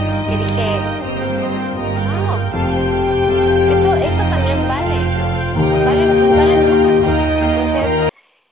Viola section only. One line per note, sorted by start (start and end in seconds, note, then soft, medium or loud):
0.08 0.27 A#4 soft
0.08 0.27 G5 soft
0.27 0.45 G4 soft
0.27 0.44 D#5 soft
0.46 0.64 A#4 soft
0.46 0.64 G5 soft
0.65 0.83 G4 soft
0.65 0.83 D#5 soft
0.83 1.02 A#4 soft
0.83 1.02 G5 soft
1.03 1.20 G4 soft
1.03 1.20 D#5 soft
1.21 1.40 A#4 soft
1.21 1.40 G5 soft
1.40 1.59 G4 soft
1.40 1.59 D#5 soft
1.58 1.77 A#4 soft
1.58 1.77 G5 soft
1.78 1.95 G4 soft
1.78 1.95 D#5 soft
1.96 2.15 A#4 soft
1.96 2.15 G5 soft
2.16 2.34 G4 soft
2.16 2.34 D#5 soft
2.34 2.53 A#4 soft
2.34 2.53 G5 soft
2.54 2.71 A4 medium
2.54 2.71 F5 medium
2.73 2.91 C5 soft
2.73 2.91 G5 soft
2.92 3.10 A4 soft
2.92 3.10 F5 soft
3.10 3.28 C5 soft
3.10 3.28 G5 soft
3.28 3.46 A4 soft
3.28 3.46 F5 soft
3.47 3.66 C5 soft
3.47 3.66 G5 soft
3.66 3.85 A4 soft
3.66 3.84 F5 medium
3.84 4.03 C5 soft
3.84 4.03 G5 soft
4.03 4.21 A4 soft
4.03 4.21 F5 soft
4.22 4.41 C5 soft
4.22 4.41 G5 soft
4.41 4.60 A4 soft
4.41 4.60 F5 soft
4.60 4.80 C5 soft
4.60 4.79 G5 soft
4.80 4.98 A4 medium
4.80 4.98 F5 medium
4.98 5.18 C5 soft
4.98 5.18 G5 soft
5.18 5.37 A4 soft
5.18 5.37 F5 soft
5.37 5.55 C5 soft
5.37 5.55 G5 soft
5.56 5.73 F5 medium
5.56 5.73 G5 medium
5.74 5.92 D#5 medium
5.74 5.92 G5 medium
5.93 6.11 F5 soft
5.93 6.09 G5 soft
6.10 6.29 D#5 medium
6.10 6.28 G5 medium
6.29 6.46 F5 medium
6.29 6.46 G5 soft
6.47 6.66 D#5 medium
6.47 6.65 G5 medium
6.66 6.84 F5 soft
6.66 6.83 G5 soft
6.85 7.03 D#5 soft
6.85 7.01 G5 soft
7.02 7.21 F5 medium
7.02 7.20 G5 medium
7.22 7.42 D#5 soft
7.22 7.40 G5 soft
7.41 7.62 F5 soft
7.41 7.60 G5 soft
7.61 7.82 D#5 soft
7.61 7.81 G5 soft
7.82 8.00 F5 medium
7.82 8.00 G5 medium
8.01 8.09 D#5 medium
8.01 8.09 G5 soft